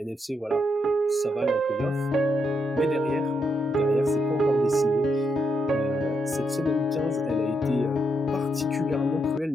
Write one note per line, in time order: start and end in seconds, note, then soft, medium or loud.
0.51 0.83 G#4 soft
0.84 1.37 G#4 soft
1.42 1.48 C#5 soft
1.48 2.08 C5 medium
1.80 3.73 C#3 soft
2.12 2.76 D#4 soft
2.12 2.80 C#5 medium
2.44 4.39 G#4 soft
2.77 3.42 D#4 soft
2.77 3.70 A#4 soft
3.09 5.04 C#4 soft
3.42 4.07 D#4 soft
3.74 5.67 C#3 soft
3.74 4.38 G#4 medium
4.07 4.71 D#4 soft
4.39 6.32 G#4 soft
4.39 4.71 G#4 soft
4.72 5.36 D#4 soft
4.72 5.72 G#4 soft
5.04 6.98 C#4 soft
5.36 6.00 D#4 soft
5.68 7.60 C#3 soft
5.68 8.88 C#5 medium
6.01 6.65 D#4 soft
6.32 8.27 G#4 soft
6.65 7.29 D#4 soft
6.98 8.91 C#4 soft
7.29 7.95 D#4 soft
7.62 9.38 C#3 medium
7.96 8.60 D#4 soft
8.28 9.38 G#4 soft
8.60 9.23 D#4 soft
8.92 9.38 C#4 soft
9.24 9.38 D#4 soft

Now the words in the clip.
NFC, voilà, ça va aller en playoff. Mais derrière, derrière, c'est pas encore dessiné. Euh, cette semaine 15, elle a été euh, particulièrement cruelle,